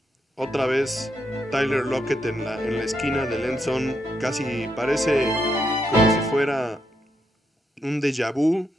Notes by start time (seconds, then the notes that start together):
0.41 A1 A2 C4 E4 E5 A5
0.59 C4 E5 A5
0.77 A1 A2 C4 C5 E5 A5
0.95 C4 E5 A5
1.14 A1 A2 C4 B4 E5 A5
1.32 C4 E5 A5
1.44 A4
1.50 A1 A2 D4 G4 D5 A5
1.67 D4 D5 A5
1.86 A1 A2 D4 F4 D5 A5
2.04 D4 D5 A5
2.21 A1 A2 D4 D5 A5
2.39 D4 D5 A5
2.55 A1 A2 C4 A4 E5 A5
2.74 C4 E5 A5
2.92 F1 F2 C4 E5 F5 A5
3.11 C4 E5 A5
3.21 D5
3.29 E1 E2 D4 C5 E5 G#5
3.48 D4 E5 G#5
3.58 B4
3.66 A1 A2 C4 A4 E5 A5
3.85 C4 E5 A5
4.03 A1 A2 E4 E5 A5
4.22 D4 E5 A5
4.42 A1 A2 C4 E5 A5
4.60 E4 E5 A5
4.79 A1 A2 A3 C4 E4 A4 C5 E5
5.17 A5 C6
5.34 D4 F4 D5
5.55 G5 B5
5.84 F5 A5
5.92 A1 A2 A3 C4 E4 A4 E5 A5 C6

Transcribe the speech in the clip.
Otra vez Tyler Lockett en la, en la esquina del Enson casi parece como si fuera un déjà vu.